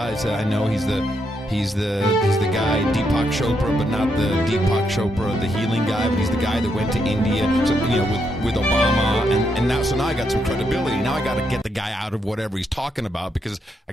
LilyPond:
<<
  \new Staff \with { instrumentName = "Violin section" } { \time 4/4 \key c \major \tempo 4 = 146 g''4 e''16 f''16 g''8 c'''8 b''16 a''16 g''16 f''16 a''8 | \key e \minor r8 a'8 g'8 fis'16 e'16 d'8 c'16 e'16 d'8. c'16 | b16 c'16 d'8 b16 c'16 d'8 e'8 fis'16 g'8. r8 | e''16 g''16 e''16 g''16 e''16 g''16 e''16 g''16 b''16 a''16 b''16 a''16 b''16 a''16 b''16 a''16 |
e''16 g''16 e''16 g''16 e''16 g''16 e''16 g''16 e''16 g''16 e''16 g''16 e''16 g''16 e''16 g''16 | g''16 e''16 g''16 e''16 g''16 e''16 g''16 e''16 g''16 f''16 g''16 f''16 g''16 f''16 g''16 f''16 | g''16 e''16 g''16 e''16 g''16 e''16 g''16 e''16 g''16 e''16 g''16 e''16 g''16 e''16 g''16 e''16 | }
  \new Staff \with { instrumentName = "Violin section" } { \time 4/4 \key c \major <c'' e''>4 <c'' e''>2~ <c'' e''>8 r8 | \key e \minor r8 a''8 g''8 fis''16 e''16 d''8 c''16 e''16 d''8. c''16 | b'16 c''16 d''8 b'16 c''16 d''8 e''8 fis''16 g''8. r8 | r8 fis''8 e''8 d''16 c''16 b'8 a'16 c''16 b'8. a'16 |
a'16 b'16 c''8 a'16 b'16 c''8 d''8 e''16 fis''8. r8 | r8 d'''8 c'''8 b''16 a''16 g''8 f''16 a''16 g''8. f''16 | e''16 fis''16 g''8 e''16 fis''16 g''8 a''8 b''16 c'''8. r8 | }
  \new Staff \with { instrumentName = "Viola section" } { \time 4/4 \key c \major d'4 c'2~ c'8 r8 | \key e \minor r8 a'8 g'8 fis'16 e'16 d'8 c'16 e'16 d'8. c'16 | b16 c'16 d'8 b16 c'16 d'8 e'8 fis'16 g'8. r8 | r8 fis'8 e'8 d'16 c'16 b8 a16 c'16 b8. a16 |
a16 b16 c'8 a16 b16 c'8 d'8 e'16 fis'8. r8 | r8 d''8 c''8 b'16 a'16 g'8 f'16 a'16 g'8. f'16 | e'16 fis'16 g'8 e'16 fis'16 g'8 a'8 b'16 c''8. r8 | }
  \new Staff \with { instrumentName = "Cello section" } { \clef bass \time 4/4 \key c \major d4 c2~ c8 r8 | \key e \minor r8 a8 g8 fis16 e16 d8 c16 e16 d8. c16 | b,16 c16 d8 b,16 c16 d8 e8 fis16 g8. r8 | e,2 dis,2 |
e,1 | c2 b,2 | c1 | }
  \new Staff \with { instrumentName = "Double bass section" } { \clef bass \time 4/4 \key c \major c,2.~ c,8 r8 | \key e \minor r8 a,8 g,8 fis,16 r16 d,8 c,16 r16 d,8. r16 | b,,16 r16 d,8 b,,16 r16 d,8 e,8 fis,16 g,8. r8 | e,,2 dis,2 |
e,,1 | c,2 b,,2 | c,1 | }
>>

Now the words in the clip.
I said, I know he's the, he's the, he's the guy, Deepak Chopra, but not the Deepak Chopra, the healing guy, but he's the guy that went to India, so, you know, with, with Obama. And, and now, so now I got some credibility. Now I got to get the guy out of whatever he's talking about because I